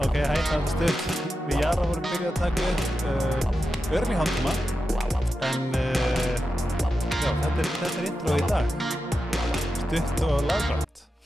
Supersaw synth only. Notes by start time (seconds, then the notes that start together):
Already playing: D#3 F#3 A#3 F#4
1.72 G#3
5.10 D3 F3 A#3 F4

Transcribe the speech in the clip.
Ok, hætla þetta stutt. Við Jara vorum byrjuð að taka upp uh, örli hálftíma en uh, já, þetta er, þetta er introð í dag. Stutt og laggott.